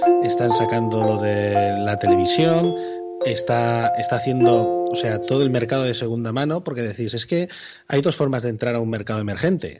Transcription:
\new Staff \with { instrumentName = "Music box" } { \time 4/4 \key f \major \tempo 4 = 48 << { f''8 a''8 g''4 f''4. r8 | <f' a' c'' f''>1 | } \\ { f'8 a'8 c''8 f''8 f'8 a'8 c''8 f''8 | r1 | } >> }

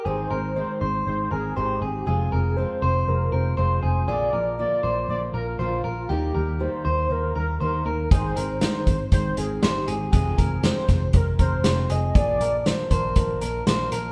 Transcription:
<<
  \new Staff \with { instrumentName = "Soft synth lead" } { \time 4/4 \key aes \lydian \tempo 4 = 119 c''4 c''4 c''8 aes'8 g'4 | aes'4 c''4 bes'8 c''8 c''4 | d''4 d''4 d''8 bes'8 f'4 | g'4 c''4 bes'8 bes'8 bes'4 |
c''4 c''4 c''8 aes'8 g'4 | aes'4 c''4 bes'8 c''4 ees''8 | d''4 c''8 bes'4. bes'4 | }
  \new Staff \with { instrumentName = "Clean electric guitar" } { \time 4/4 \key aes \lydian aes'8 bes'4 c''4 bes'8 c''8 aes'8 | aes'8 bes'4 c''4 bes'8 c''8 aes'8 | aes'8 bes'4 c''4 bes'8 c''8 bes'8 | g'8 bes'4 c''4 bes'8 c''8 bes'8 |
aes'8 bes'4 c''4 bes'8 c''8 aes'8 | aes'8 bes'4 c''4 bes'8 c''8 aes'8 | aes'8 bes'4 c''4 bes'8 c''8 bes'8 | }
  \new Staff \with { instrumentName = "Steel-string acoustic guitar" } { \time 4/4 \key aes \lydian <aes, ees aes c' ees'>8 <aes c' ees'>8 <aes, ees aes c' ees'>8 <aes c' ees'>8 <ees aes c' ees'>8 <aes c' ees'>8 <aes, ees aes c' ees'>8 <aes c' ees'>8 | <f aes c' f'>8 <aes c' f'>8 <f aes c' f'>8 <aes c' f'>8 <f aes c' f'>8 <aes c' f'>8 <f aes c' f'>8 <aes c' f'>8 | <bes, d f bes f'>8 <f bes f'>8 <bes, d f bes f'>8 <f bes f'>8 <d f bes f'>8 <f bes f'>8 <bes, d f bes f'>8 <f bes f'>8 | <ees g bes ees'>8 <g bes ees'>8 <ees g bes ees'>8 <g bes ees'>8 <ees g bes ees'>8 <g bes ees'>8 <ees g bes ees'>8 <g bes ees'>8 |
<aes, ees aes c' ees'>8 <aes c' ees'>8 <aes, ees aes c' ees'>8 <aes c' ees'>8 <ees aes c' ees'>8 <aes c' ees'>8 <aes, ees aes c' ees'>8 <aes c' ees'>8 | <f, c f aes c'>8 <f aes c'>8 <f, c f aes c'>8 <f aes c'>8 <c f aes c'>8 <f aes c'>8 <f, c f aes c'>8 <f aes c'>8 | <bes, f bes d'>8 <f bes d'>8 <bes, f bes d'>8 <f bes d'>8 <bes, f bes d'>8 <f bes d'>8 <bes, f bes d'>8 <f bes d'>8 | }
  \new Staff \with { instrumentName = "Picked electric bass" } { \clef bass \time 4/4 \key aes \lydian aes,,8 aes,,8. r16 aes,,8 aes,,8 aes,,8 aes,,8 aes,,8 | f,,8 f,,8. r16 f,,8 f,,8 f,,8 f,,8 f,,8 | bes,,8 bes,,8. r16 bes,,8 bes,,8 bes,,8 bes,,8 bes,,8 | ees,8 ees,8. r16 ees,8 ees,8 ees,8 ees,8 ees,8 |
aes,,8 aes,,8. r16 aes,,8 aes,,8 aes,,8 aes,,8 aes,,8 | f,,8 f,,8. r16 f,,8 f,,8 f,,8 f,,8 f,,8 | bes,,8 bes,,8. r16 bes,,8 bes,,8 bes,,8 bes,,8 bes,,8 | }
  \new DrumStaff \with { instrumentName = "Drums" } \drummode { \time 4/4 r4 r4 r4 r4 | r4 r4 r4 r4 | r4 r4 r4 r4 | r4 r4 r4 r4 |
<hh bd>8 hh8 <hh sn>8 <hh bd>8 <hh bd>8 hh8 <hh sn>8 hh8 | <hh bd>8 <hh bd>8 <hh sn>8 <hh bd sn>8 <hh bd>8 <hh bd>8 <hh sn>8 hh8 | <hh bd>8 hh8 <hh sn>8 <hh bd>8 <hh bd>8 hh8 <hh sn>8 hh8 | }
>>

